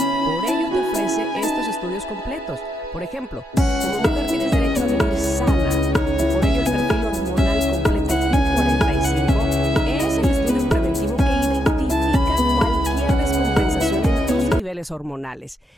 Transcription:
0.00 3.53 C#3 medium
0.00 0.29 C#4 medium
0.00 3.53 C#4 medium
0.00 3.53 G#4 medium
0.00 3.53 B4 medium
0.00 3.53 E5 medium
0.00 0.50 B5 loud
0.47 0.62 E4 medium
0.47 0.71 A5 medium
0.47 shaker medium
0.71 0.86 F#4 medium
0.71 1.38 G#5 loud
0.95 1.25 E4 medium
0.95 shaker medium
1.37 1.45 B5 medium
1.43 1.57 D#4 medium
1.43 1.67 A5 loud
1.43 shaker medium
3.56 7.36 C#2 medium
3.56 7.34 C#4 medium
3.56 3.87 C#4 medium
3.56 7.34 E4 medium
3.56 11.15 G#4 medium
3.56 7.34 B4 medium
3.56 7.34 C#5 medium
3.56 4.07 F#5 loud
3.56 kick loud
3.56 crash loud
3.56 shaker soft
3.69 shaker soft
3.81 shaker medium
3.93 shaker soft
4.04 4.20 D#4 medium
4.04 4.54 E5 loud
4.04 kick loud
4.04 cross-stick loud
4.04 shaker soft
4.16 shaker soft
4.28 4.43 E4 medium
4.28 shaker medium
4.40 shaker soft
4.52 4.67 C#4 medium
4.52 4.79 D#5 loud
4.52 kick loud
4.52 shaker soft
4.64 shaker soft
4.76 4.91 B3 medium
4.76 5.49 C#5 loud
4.76 shaker medium
4.88 shaker soft
5.00 5.30 E4 medium
5.00 kick loud
5.00 cross-stick loud
5.00 shaker soft
5.12 shaker soft
5.23 shaker medium
5.35 shaker soft
5.47 5.77 C#4 loud
5.47 5.94 D#5 loud
5.47 kick loud
5.47 shaker soft
5.59 shaker soft
5.71 shaker medium
5.83 shaker soft
5.94 6.10 D#4 medium
5.94 6.44 C#5 loud
5.94 kick loud
5.94 cross-stick loud
5.94 shaker soft
6.07 shaker soft
6.19 6.34 E4 medium
6.19 shaker medium
6.30 shaker soft
6.42 6.57 C#4 medium
6.42 6.68 E5 loud
6.42 kick loud
6.42 shaker soft
6.54 shaker soft
6.66 6.81 B3 medium
6.66 7.14 G#5 loud
6.66 shaker medium
6.78 shaker soft
6.90 7.20 E4 medium
6.90 kick loud
6.90 cross-stick loud
6.90 shaker soft
7.02 shaker soft
7.14 shaker medium
7.26 shaker soft
7.37 11.16 C#2 loud
7.37 7.68 C#4 loud
7.37 11.15 E4 medium
7.37 9.27 B4 medium
7.37 7.82 E5 loud
7.37 kick loud
7.37 shaker soft
7.49 shaker soft
7.61 shaker medium
7.73 shaker soft
7.85 8.00 D#4 medium
7.85 kick loud
7.85 cross-stick loud
7.85 shaker soft
7.97 shaker soft
8.09 8.24 E4 medium
8.09 8.34 F#5 loud
8.09 shaker medium
8.21 shaker soft
8.33 8.48 C#4 medium
8.33 9.06 G#5 loud
8.33 kick loud
8.33 shaker soft
8.45 shaker soft
8.57 8.72 B3 medium
8.57 shaker medium
8.69 shaker soft
8.81 9.10 E4 medium
8.81 kick loud
8.81 cross-stick loud
8.81 shaker soft
8.93 shaker soft
9.04 9.30 F#5 loud
9.04 shaker medium
9.16 shaker soft
9.28 9.58 C#4 loud
9.28 11.17 C#5 medium
9.28 10.02 E5 loud
9.28 kick loud
9.28 shaker soft
9.40 shaker soft
9.52 shaker medium
9.64 shaker soft
9.75 9.90 D#4 medium
9.75 kick loud
9.75 cross-stick loud
9.75 shaker soft
9.88 shaker soft
9.99 10.14 E4 medium
9.99 10.24 D#5 medium
9.99 shaker medium
10.12 shaker soft
10.23 10.38 C#4 medium
10.23 10.50 C#5 loud
10.23 kick loud
10.23 shaker soft
10.36 shaker soft
10.47 10.63 B3 medium
10.47 10.96 B4 medium
10.47 shaker medium
10.59 shaker soft
10.71 11.01 E4 medium
10.71 kick loud
10.71 cross-stick medium
10.71 shaker soft
10.83 shaker soft
10.95 shaker medium
11.07 shaker soft
11.19 14.60 C#2 medium
11.19 11.48 C#4 loud
11.19 14.60 C#4 medium
11.19 14.60 G#4 medium
11.19 14.60 B4 medium
11.19 14.60 D#5 medium
11.19 14.60 E5 medium
11.19 11.63 G#5 loud
11.19 kick loud
11.19 shaker soft
11.31 shaker soft
11.42 shaker medium
11.54 shaker soft
11.66 11.81 D#4 medium
11.66 kick loud
11.66 cross-stick medium
11.66 shaker soft
11.78 shaker soft
11.90 12.05 E4 medium
11.90 12.17 A5 loud
11.90 shaker medium
12.02 shaker soft
12.14 12.29 C#4 medium
12.14 12.87 B5 loud
12.14 kick loud
12.14 shaker soft
12.26 shaker soft
12.37 12.53 B3 medium
12.37 shaker medium
12.49 shaker soft
12.61 12.91 E4 medium
12.61 kick loud
12.61 cross-stick medium
12.61 shaker soft
12.73 shaker soft
12.85 13.12 G#5 loud
12.85 shaker medium
12.97 shaker soft
13.09 13.38 C#4 loud
13.09 13.83 F#5 loud
13.09 kick loud
13.09 shaker soft
13.21 shaker soft
13.33 shaker medium
13.45 shaker soft
13.56 13.71 D#4 medium
13.56 kick loud
13.56 cross-stick medium
13.56 shaker soft
13.68 shaker soft
13.80 13.95 E4 medium
13.80 14.04 E5 medium
13.80 shaker medium
13.92 shaker soft
14.04 14.19 C#4 medium
14.04 14.29 D#5 loud
14.04 kick loud
14.04 shaker soft
14.16 shaker soft
14.28 14.43 B3 medium
14.28 14.60 C#5 medium
14.28 shaker medium
14.39 shaker soft
14.52 14.60 E4 medium
14.52 kick loud
14.52 cross-stick medium
14.52 shaker soft

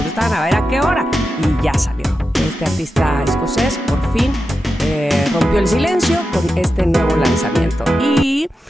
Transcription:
0.00 0.19 F#5 medium
0.21 0.33 E2 loud
0.21 0.49 B5 medium
0.21 open hi-hat medium
0.51 0.64 F#1 loud
0.51 0.75 B3 medium
0.51 0.75 C#4 medium
0.51 0.75 E4 medium
0.51 0.75 F#4 medium
0.51 kick loud
0.51 closed hi-hat medium
0.82 0.95 F#1 medium
0.82 1.75 B3 medium
0.82 1.75 C#4 medium
0.82 1.75 E4 medium
0.82 1.75 F#4 medium
0.82 closed hi-hat medium
1.13 1.25 F#1 loud
1.13 snare loud
1.13 closed hi-hat medium
1.43 1.56 F#1 loud
1.43 kick medium
1.43 closed hi-hat medium
1.59 1.71 F#1 loud
1.74 1.86 F#1 loud
1.74 kick loud
1.74 closed hi-hat medium
2.04 2.17 F#1 medium
2.04 kick medium
2.04 closed hi-hat loud
2.20 2.32 F#1 medium
2.35 2.48 F#1 loud
2.35 snare loud
2.35 closed hi-hat medium
2.66 2.78 F#2 loud
2.66 open hi-hat medium
2.96 3.09 F#1 loud
2.96 3.20 B3 medium
2.96 3.20 C#4 medium
2.96 3.20 E4 medium
2.96 3.20 G#4 medium
2.96 kick loud
2.96 closed hi-hat medium
3.27 3.39 F#1 loud
3.27 4.20 B3 medium
3.27 4.20 C#4 medium
3.27 4.20 E4 medium
3.27 4.20 F#4 medium
3.27 closed hi-hat medium
3.58 3.70 F#1 loud
3.58 snare loud
3.58 closed hi-hat medium
3.88 4.01 F#1 medium
3.88 kick loud
3.88 closed hi-hat medium
4.03 4.16 F#1 loud
4.19 4.31 F#1 loud
4.19 kick loud
4.19 snare medium
4.19 closed hi-hat medium
4.34 snare medium
4.49 4.62 F#1 loud
4.49 closed hi-hat medium
4.65 4.77 F#1 loud
4.65 snare medium
4.80 4.93 F#1 loud
4.80 snare medium
4.80 closed hi-hat medium
5.11 5.23 F#2 loud
5.11 snare loud
5.11 open hi-hat medium
5.26 snare medium
5.41 5.54 E2 loud
5.41 6.34 G#3 medium
5.41 6.34 B3 medium
5.41 6.34 E4 medium
5.41 6.34 G#4 medium
5.41 6.34 B4 medium
5.41 kick loud
5.41 closed hi-hat medium
5.72 5.84 E2 loud
5.72 closed hi-hat medium
5.87 closed hi-hat medium
6.03 6.15 E2 loud
6.03 snare loud
6.03 closed hi-hat medium
6.33 6.46 E2 loud
6.33 open hi-hat medium
6.49 6.61 E2 loud
6.49 closed hi-hat medium
6.64 kick loud
6.64 closed hi-hat medium
6.79 6.92 E2 loud
6.94 7.64 G#3 medium
6.94 7.64 B3 medium
6.94 7.64 E4 medium
6.94 7.64 G#4 medium
6.94 7.64 B4 medium
6.94 kick medium
6.94 closed hi-hat loud
7.10 7.22 E3 medium
7.10 closed hi-hat medium
7.25 7.37 E2 loud
7.25 snare loud
7.25 closed hi-hat medium
7.55 7.68 E3 loud
7.55 kick loud
7.55 closed hi-hat medium
7.71 closed hi-hat soft
7.86 7.99 E2 loud
7.86 8.23 G#3 medium
7.86 8.23 B3 medium
7.86 8.23 E4 medium
7.86 8.23 G#4 medium
7.86 8.23 B4 loud
7.86 closed hi-hat medium
8.17 8.23 E2 loud
8.17 kick loud
8.17 closed hi-hat medium

